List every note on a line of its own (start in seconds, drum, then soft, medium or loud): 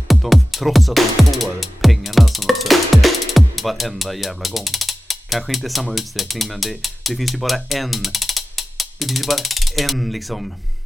0.10 kick loud
0.10 closed hi-hat medium
0.32 kick loud
0.32 closed hi-hat medium
0.54 closed hi-hat medium
0.76 kick loud
0.76 closed hi-hat medium
0.97 snare loud
0.97 clap medium
0.97 closed hi-hat medium
1.09 closed hi-hat medium
1.19 kick medium
1.19 closed hi-hat medium
1.26 closed hi-hat medium
1.34 closed hi-hat medium
1.41 closed hi-hat medium
1.63 closed hi-hat medium
1.84 kick loud
1.84 closed hi-hat medium
2.06 closed hi-hat soft
2.13 closed hi-hat soft
2.17 kick loud
2.17 closed hi-hat medium
2.28 closed hi-hat medium
2.35 closed hi-hat medium
2.42 closed hi-hat medium
2.49 cross-stick loud
2.49 closed hi-hat medium
2.55 closed hi-hat medium
2.61 closed hi-hat soft
2.66 closed hi-hat medium
2.71 snare loud
2.71 clap medium
2.71 closed hi-hat soft
2.83 closed hi-hat medium
2.93 kick medium
2.93 closed hi-hat medium
3.04 snare medium
3.15 closed hi-hat medium
3.22 closed hi-hat medium
3.29 closed hi-hat medium
3.36 kick loud
3.36 closed hi-hat medium
3.58 closed hi-hat medium
3.80 closed hi-hat medium
4.01 closed hi-hat medium
4.23 closed hi-hat medium
4.45 closed hi-hat medium
4.56 closed hi-hat medium
4.67 closed hi-hat medium
4.74 closed hi-hat medium
4.81 closed hi-hat medium
4.89 closed hi-hat medium
5.10 closed hi-hat medium
5.32 closed hi-hat medium
5.54 closed hi-hat medium
5.75 closed hi-hat medium
5.98 closed hi-hat medium
6.19 closed hi-hat medium
6.31 closed hi-hat soft
6.41 closed hi-hat medium
6.63 closed hi-hat medium
6.84 closed hi-hat medium
7.06 closed hi-hat medium
7.28 closed hi-hat medium
7.49 closed hi-hat medium
7.71 closed hi-hat medium
7.93 closed hi-hat medium
8.05 closed hi-hat medium
8.15 closed hi-hat medium
8.22 closed hi-hat medium
8.29 closed hi-hat medium
8.37 closed hi-hat medium
8.58 closed hi-hat medium
8.80 closed hi-hat medium
9.02 closed hi-hat soft
9.09 closed hi-hat soft
9.16 closed hi-hat soft
9.23 closed hi-hat medium
9.30 closed hi-hat medium
9.38 closed hi-hat medium
9.45 closed hi-hat medium
9.51 closed hi-hat soft
9.57 closed hi-hat soft
9.62 closed hi-hat soft
9.67 closed hi-hat soft
9.78 closed hi-hat medium
9.89 closed hi-hat medium